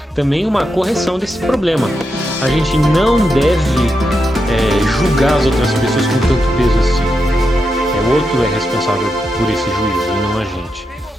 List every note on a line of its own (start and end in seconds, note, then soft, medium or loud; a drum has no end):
0.60 1.53 F2 medium
0.60 1.53 C3 medium
0.60 0.70 F3 medium
0.60 0.70 A3 medium
0.60 1.53 A3 medium
0.60 0.71 C4 medium
0.60 0.71 F4 medium
0.60 kick loud
0.84 open hi-hat loud
0.95 1.02 F3 medium
0.95 1.02 A3 medium
0.95 1.02 C4 medium
0.95 1.02 F4 loud
1.07 kick loud
1.30 open hi-hat medium
1.42 1.48 F3 medium
1.42 1.49 A3 medium
1.42 1.49 C4 medium
1.42 1.49 F4 loud
1.54 2.47 C3 medium
1.54 2.47 G3 medium
1.54 2.47 E4 medium
1.54 kick loud
1.54 reverse cymbal medium
1.77 2.09 E3 medium
1.77 2.10 G3 medium
1.77 2.10 C4 medium
1.77 2.10 G4 medium
1.77 open hi-hat medium
2.01 kick loud
2.12 2.45 E3 medium
2.12 2.45 G3 medium
2.12 2.45 C4 medium
2.12 2.45 E4 medium
2.24 open hi-hat medium
2.47 2.81 F1 loud
2.47 2.58 F3 medium
2.47 3.40 F3 medium
2.47 2.58 A3 medium
2.47 3.40 C4 medium
2.47 2.58 C4 medium
2.47 2.80 F4 medium
2.47 2.58 F4 medium
2.47 3.40 A4 medium
2.47 2.80 A4 medium
2.47 2.80 C5 medium
2.47 2.80 C6 loud
2.47 snare soft
2.47 closed hi-hat medium
2.47 tambourine medium
2.47 riser medium
2.59 closed hi-hat soft
2.59 tambourine soft
2.71 open hi-hat loud
2.82 3.04 F1 medium
2.82 2.89 F3 loud
2.82 2.89 A3 medium
2.82 2.89 C4 medium
2.82 3.03 F4 medium
2.82 2.90 F4 loud
2.82 3.03 A4 medium
2.82 3.03 C5 loud
2.82 3.03 C6 loud
2.82 closed hi-hat soft
2.82 tambourine medium
2.95 closed hi-hat medium
2.95 tambourine medium
3.06 3.39 F1 medium
3.06 3.39 F4 medium
3.06 3.39 A4 medium
3.06 3.39 C5 loud
3.06 3.39 C6 loud
3.06 closed hi-hat soft
3.06 tambourine soft
3.18 snare medium
3.18 open hi-hat medium
3.29 3.36 F3 loud
3.29 3.36 A3 medium
3.29 3.36 C4 medium
3.29 3.37 F4 loud
3.29 closed hi-hat soft
3.29 tambourine medium
3.41 3.74 C2 medium
3.41 4.34 C3 medium
3.41 4.34 G3 medium
3.41 3.57 E4 medium
3.41 4.34 E4 medium
3.41 3.57 G4 medium
3.41 3.57 C5 loud
3.41 3.57 C6 loud
3.41 snare medium
3.41 closed hi-hat medium
3.41 tambourine medium
3.53 closed hi-hat soft
3.53 tambourine soft
3.64 3.97 E3 medium
3.64 3.97 G3 medium
3.64 3.97 C4 medium
3.64 3.98 G4 medium
3.64 open hi-hat loud
3.77 4.09 C2 medium
3.77 4.09 E4 loud
3.77 4.09 G4 medium
3.77 4.09 D5 loud
3.77 4.09 D6 loud
3.77 snare medium
3.77 closed hi-hat soft
3.77 tambourine medium
3.88 closed hi-hat loud
3.88 tambourine medium
3.99 4.32 E3 medium
3.99 4.32 G3 medium
3.99 4.32 C4 medium
3.99 4.33 E4 loud
3.99 closed hi-hat soft
3.99 tambourine soft
4.12 4.33 C2 loud
4.12 4.28 E4 medium
4.12 4.28 G4 medium
4.12 4.28 E5 medium
4.12 4.28 E6 loud
4.12 snare medium
4.12 open hi-hat medium
4.24 closed hi-hat soft
4.24 tambourine medium
4.35 4.68 G1 medium
4.35 4.45 G2 medium
4.35 4.45 A#3 medium
4.35 4.68 A#3 medium
4.35 5.28 A#3 medium
4.35 4.68 D4 medium
4.35 4.46 D4 medium
4.35 4.68 G4 medium
4.35 6.21 G4 medium
4.35 4.46 G4 medium
4.35 4.68 A4 medium
4.35 6.21 A4 medium
4.35 4.46 A4 loud
4.35 4.68 D5 medium
4.35 4.68 D6 medium
4.35 snare medium
4.35 closed hi-hat medium
4.35 tambourine medium
4.47 closed hi-hat soft
4.47 tambourine soft
4.59 snare medium
4.59 open hi-hat loud
4.70 4.91 G1 loud
4.70 4.77 G2 loud
4.70 4.77 A#3 medium
4.70 4.91 A#3 loud
4.70 4.91 D4 medium
4.70 4.77 D4 medium
4.70 4.91 G4 medium
4.70 4.77 G4 medium
4.70 4.91 A4 medium
4.70 4.77 A4 loud
4.70 4.91 D5 loud
4.70 4.91 D6 loud
4.70 closed hi-hat soft
4.70 tambourine medium
4.82 snare medium
4.82 closed hi-hat medium
4.82 tambourine medium
4.94 5.27 G1 loud
4.94 5.26 A#3 medium
4.94 5.26 D4 medium
4.94 5.26 G4 medium
4.94 5.26 A4 medium
4.94 5.26 D5 loud
4.94 5.26 D6 loud
4.94 closed hi-hat soft
4.94 tambourine soft
5.06 snare medium
5.06 open hi-hat loud
5.17 5.23 A#3 loud
5.17 5.24 D4 medium
5.17 5.24 G4 medium
5.17 5.24 A4 loud
5.17 closed hi-hat soft
5.17 tambourine medium
5.29 5.62 A1 loud
5.29 5.45 C4 medium
5.29 6.21 C4 medium
5.29 5.45 E4 medium
5.29 5.45 G4 medium
5.29 5.45 A4 medium
5.29 5.45 E5 loud
5.29 5.45 E6 loud
5.29 snare medium
5.29 closed hi-hat loud
5.29 tambourine medium
5.41 snare medium
5.41 closed hi-hat soft
5.41 tambourine soft
5.52 5.84 A2 medium
5.52 5.85 A3 medium
5.52 5.85 C4 medium
5.52 5.85 E4 medium
5.52 5.85 A4 medium
5.52 snare medium
5.52 open hi-hat loud
5.64 5.97 A2 medium
5.64 5.96 C4 loud
5.64 5.96 E4 medium
5.64 5.96 G4 medium
5.64 5.96 A4 medium
5.64 5.96 G5 loud
5.64 5.96 G6 loud
5.64 snare medium
5.64 closed hi-hat soft
5.64 tambourine medium
5.76 snare loud
5.76 closed hi-hat loud
5.76 tambourine medium
5.87 6.20 A2 medium
5.87 6.20 A3 medium
5.87 6.20 C4 medium
5.87 6.20 E4 medium
5.87 6.20 G4 loud
5.87 snare medium
5.87 closed hi-hat soft
5.87 tambourine soft
5.99 6.20 A2 loud
5.99 6.15 C4 medium
5.99 6.15 E4 medium
5.99 6.15 G4 medium
5.99 6.15 A4 medium
5.99 6.15 A5 medium
5.99 6.15 A6 loud
5.99 snare loud
5.99 open hi-hat loud
6.11 snare loud
6.11 closed hi-hat soft
6.11 tambourine medium
6.21 7.59 F1 loud
6.21 10.31 F3 medium
6.21 10.32 F3 medium
6.21 10.32 A3 medium
6.21 10.32 C4 medium
6.21 10.33 C4 medium
6.21 10.32 F4 medium
6.21 10.34 F4 loud
6.21 10.32 A4 medium
6.21 10.32 C5 loud
6.21 10.32 C6 loud
6.21 snare loud
6.21 clap medium
6.21 floor tom loud
6.21 impact medium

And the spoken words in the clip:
também uma correção desse problema. A gente não deve é, julgar as outras pessoas com tanto peso assim. É, é outro é responsável por esse juízo e não a gente.